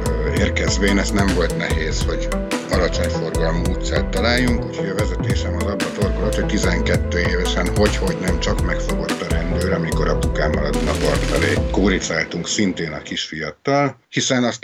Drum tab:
HH |x--------x--------------x-----x--x--x-----x-----|x--------x--------x-----x-----x--------x--------|x--------x--------------x-----x--x--------------|x--------x--------x-----x-----x--------x--------|
CP |------------------------------------x-----------|------------------------x-----------------------|------------------------------------------------|------------------------x-----------------------|
SD |------------------r-----------------o-----------|------------------r-----o-----------------------|------------------r-----------------------------|------------------r-----o-----------------------|
FT |------------------------------------------------|------------------------------------------------|------------------------------------------------|------------------------------------------------|
BD |---------o--------o--------------o--------------|o--------o--------------------o-----------------|---------o--------o--------------o--------------|o--------o--------------------o-----------------|

HH |x--------x--------------x-----x--x--x-----x-----|x--------x--------x-----x-----x--------x--------|x--------x--------------x-----x--x--x-----x-----|------------------------------------------------|
CP |------------------------------------x-----------|------------------------x-----------------------|------------------------------------------------|------------------------------------------------|
SD |------------------r-----------------o-----------|------------------r-----o-----------------------|------------------r-----o-o-o-o-o-o-o-o-o-o-o-o-|------------------------------------------------|
FT |------------------------------------------------|------------------------------------------------|------------------------------------------------|o-----------------------------------------------|
BD |---------o--------o--------------o--------------|o--------o--------------------o-----------------|---------o--------o-----------------------------|o-----------------------------------------------|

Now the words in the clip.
érkezvén, ez nem volt nehéz, hogy alacsony forgalmú utcát találjunk, úgyhogy a vezetésem az abba torkolott, hogy 12 évesen hogy-hogy nem csak megfogott a rendőr, amikor apukámmal a Dunapart felé kóricáltunk szintén a kisfiattal, hiszen azt